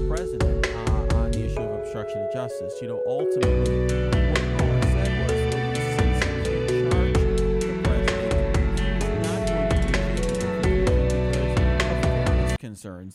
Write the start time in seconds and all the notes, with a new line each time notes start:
Already playing: F#1 A4
0.17 closed hi-hat
0.40 F#1 C#5, kick, closed hi-hat
0.64 finger snap, snare, closed hi-hat
0.87 F#1, kick, closed hi-hat
1.10 F#1, kick, closed hi-hat
1.33 A2, closed hi-hat
1.45 F#1
1.57 G#4 E5
2.50 C#5
2.73 B4
3.19 F#4 C#5
3.42 B1 B2 B3 A4 B4 D5, kick, closed hi-hat
3.66 closed hi-hat
3.89 D3, closed hi-hat
4.13 B1 A3 E5, kick, closed hi-hat
4.36 B2, finger snap, snare, closed hi-hat
4.59 B2, kick, closed hi-hat
4.82 B1 B2, kick, closed hi-hat
5.05 A3, closed hi-hat
5.17 D2
5.29 B2 A4 F#5, closed hi-hat
5.52 closed hi-hat
5.75 D3, closed hi-hat
5.98 B1 A3, kick, closed hi-hat
6.22 F#2 B2 D5, finger snap, snare, closed hi-hat
6.39 B1
6.44 B2 A4 B4, closed hi-hat
6.68 B2 F#4, closed hi-hat
6.91 B1 A3, kick, closed hi-hat
7.14 F#1 F#2 F#3 A3 E4 A4, kick, closed hi-hat
7.38 closed hi-hat
7.61 E3, closed hi-hat
7.84 F#1 A3 C#5, kick, closed hi-hat
8.07 F#2, finger snap, snare, closed hi-hat
8.31 F#1 F#2, kick, closed hi-hat
8.54 F#1 F#2, kick, closed hi-hat
8.77 A3, closed hi-hat
9.01 F#2 F#4 G#4 E5, closed hi-hat
9.12 A2
9.24 open hi-hat
9.42 F#1
9.47 E3, closed hi-hat
9.70 F#1 A3, kick, closed hi-hat
9.76 closed hi-hat
9.82 closed hi-hat
9.88 closed hi-hat
9.93 F#2 C#5, finger snap, snare, closed hi-hat
10.17 E1 F#2 B4, closed hi-hat
10.23 closed hi-hat
10.29 closed hi-hat
10.35 closed hi-hat
10.40 F#2, closed hi-hat
10.63 F#1 A3 F#4 C#5, kick, closed hi-hat
10.87 B1 B2 B3 B4 D5, kick, closed hi-hat
11.10 closed hi-hat
11.33 D3, closed hi-hat
11.57 B1 A3 E5, kick, closed hi-hat
11.80 B2, finger snap, snare, closed hi-hat
12.03 B2, kick, closed hi-hat
12.26 B1 B2, kick, closed hi-hat
12.49 A3, closed hi-hat